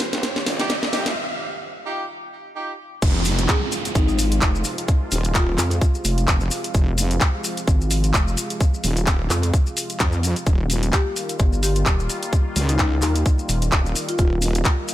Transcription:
Already playing: D#3 G3 C4 D#4 F4 G4 F5, riser
0.00 snare, open hi-hat
0.13 G1, snare, closed hi-hat
0.23 snare, closed hi-hat
0.36 snare
0.46 C#2, snare, open hi-hat
0.60 D#4 F4 G4, snare, closed hi-hat
0.70 snare, closed hi-hat
0.83 snare
0.93 D#1 D#4 F4 G4, snare, open hi-hat
1.06 snare, closed hi-hat
1.86 D#4 F4 G4
2.56 D#4 F4 G4
3.02 F1 C3 F3 G#3 F4, kick, closed hi-hat, crash, downlifter, maracas
3.25 open hi-hat, maracas
3.38 closed hi-hat, maracas
3.49 G#4, kick, clap, closed hi-hat, maracas
3.72 open hi-hat, maracas
3.85 closed hi-hat, maracas
3.95 G#1 D#4, kick, closed hi-hat, maracas
4.08 D#4, maracas
4.19 open hi-hat, maracas
4.32 closed hi-hat, maracas
4.41 F1, kick, clap, closed hi-hat, maracas
4.55 maracas
4.64 open hi-hat, maracas
4.78 closed hi-hat, maracas
4.88 kick, closed hi-hat, maracas
5.12 D#1, open hi-hat, maracas
5.24 closed hi-hat, maracas
5.35 F4, kick, clap, closed hi-hat, maracas
5.58 F2, clap, open hi-hat, maracas
5.71 closed hi-hat, maracas
5.81 kick, closed hi-hat, maracas
5.95 maracas
6.05 F1, open hi-hat, maracas
6.18 closed hi-hat, maracas
6.28 F1, kick, clap, closed hi-hat, maracas
6.40 maracas
6.51 open hi-hat, maracas
6.64 closed hi-hat, maracas
6.74 F1, kick, closed hi-hat, maracas
6.98 open hi-hat, maracas
7.11 closed hi-hat, maracas
7.21 kick, clap, closed hi-hat, maracas
7.44 open hi-hat, maracas
7.57 closed hi-hat, maracas
7.67 G#1, kick, closed hi-hat, maracas
7.81 maracas
7.91 open hi-hat, maracas
8.04 closed hi-hat, maracas
8.14 F1, kick, clap, closed hi-hat, maracas
8.28 maracas
8.37 open hi-hat, maracas
8.50 closed hi-hat, maracas
8.60 kick, closed hi-hat, maracas
8.74 maracas
8.84 D#1, open hi-hat, maracas
8.97 closed hi-hat, maracas
9.07 kick, clap, closed hi-hat, maracas
9.30 F2, clap, open hi-hat, maracas
9.43 closed hi-hat, maracas
9.54 kick, closed hi-hat, maracas
9.66 maracas
9.77 open hi-hat, maracas
9.90 closed hi-hat, maracas
10.00 F2, kick, clap, closed hi-hat, maracas
10.12 maracas
10.23 open hi-hat, maracas
10.36 closed hi-hat, maracas
10.46 D#1 D#3 G3 A#3 F4, kick, closed hi-hat, maracas
10.70 open hi-hat, maracas
10.83 closed hi-hat, maracas
10.93 G4, kick, clap, closed hi-hat, maracas
11.16 open hi-hat, maracas
11.29 closed hi-hat, maracas
11.39 G1, kick, closed hi-hat, maracas
11.53 maracas
11.63 G4, open hi-hat, maracas
11.76 closed hi-hat, maracas
11.86 D#1, kick, clap, closed hi-hat, maracas
12.00 maracas
12.10 open hi-hat, maracas
12.23 closed hi-hat, maracas
12.33 kick, closed hi-hat, maracas
12.56 C#2, open hi-hat, maracas
12.69 D#4, closed hi-hat, maracas
12.79 kick, clap, closed hi-hat, maracas
13.02 D#2, clap, open hi-hat, maracas
13.16 closed hi-hat, maracas
13.26 kick, closed hi-hat, maracas
13.39 maracas
13.49 D#1, open hi-hat, maracas
13.62 closed hi-hat, maracas
13.72 D#1, kick, clap, closed hi-hat, maracas
13.86 maracas
13.95 open hi-hat, maracas
14.09 F4, closed hi-hat, maracas
14.18 D#1 D#4 F4, kick, closed hi-hat, maracas
14.42 open hi-hat, maracas
14.55 closed hi-hat, maracas
14.65 kick, clap, closed hi-hat, maracas
14.88 open hi-hat, maracas

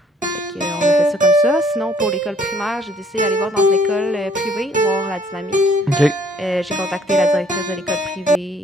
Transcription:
0.22 F4
0.61 D#4
0.81 D4
1.21 D5
2.00 C5
2.39 A#4
3.18 A4
3.57 G4
4.35 A#4
4.75 A4
5.53 G4
5.92 F4
6.71 D#4
7.09 D4
7.50 F4
7.88 D#4
8.27 D4

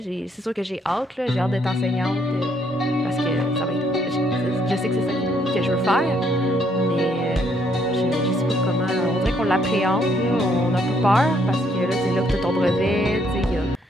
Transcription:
1.28 B2 F#3 D4 C#5
1.66 F#4
2.04 D4
2.42 C#5
2.80 F#4
3.18 D4
3.56 C#5
3.94 F#4
4.32 B2 A#4
4.70 F#4
5.09 C#4
5.46 C#5
5.84 F#4
6.22 C#4
6.60 C#5
6.98 F#4
7.36 B2 F#3 D4, kick, closed hi-hat
7.73 F#4, closed hi-hat
8.12 D4, closed hi-hat
8.50 C#5, closed hi-hat
8.88 F#4, closed hi-hat
9.26 D4, kick, closed hi-hat
9.63 C#5, closed hi-hat
10.01 F#4, closed hi-hat
10.39 B2 A#4, closed hi-hat
10.77 F#4, closed hi-hat
11.15 C#4, closed hi-hat
11.53 C#5, closed hi-hat
11.91 F#4, closed hi-hat
12.29 C#4, kick, closed hi-hat
12.67 C#5, high tom
12.86 mid tom
13.06 F#4, mid tom
13.24 floor tom
13.43 B1 D3 B3, kick, crash

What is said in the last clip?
C'est sûr que j'ai hâte, j'ai hâte d'être enseignante euh, parce que ça va être. Je sais que c'est ça qui- que je veux faire, mais euh, je, je sais pas comment. On dirait qu'on l'appréhende, on a un peu peur parce que là, c'est là que tu as ton brevet, tu il y a